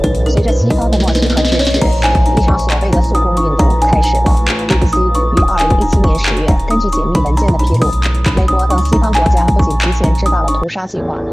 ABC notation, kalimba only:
X:1
M:4/4
L:1/8
Q:1/4=135
K:Bbphr
V:1 name="Kalimba"
=B _B =B ^d2 B d _d | b a b d'2 b e' d' | b a b d'2 b e' d' | e' a b d'2 b e' d' |
=b _b =b ^d'2 b d' ^c' | b a b d'2 b e' d' |]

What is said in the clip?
随着西方的默许和支持，一场所谓的速攻运动开始了。BBC 于二零一七年十月根据解密文件的披露，美国等西方国家不仅提前知道了屠杀计划，